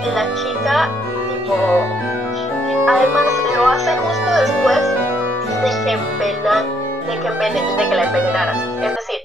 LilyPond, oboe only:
\new Staff \with { instrumentName = "Oboe" } { \time 3/4 \key d \major \tempo 4 = 121 fis''8 e''8 d''8 cis''8 b'16 d''16 r8 | b''8 a''8 g''16 fis''16 e''8 a''8 cis'''8 | d'''8 cis'''8 b''16 a''16 fis''8 b''8 fis''16 g''16 | a''8 g''8 fis''16 e''16 d''8 fis''8 e''8 |
d''2~ d''8 g''16 a''16 | b''8 a''8 g''16 fis''16 e''8 a''8 g''8 | }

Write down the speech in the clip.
la chica, tipo, además lo hace justo después de que, de que, de que la envenenaran. Es decir,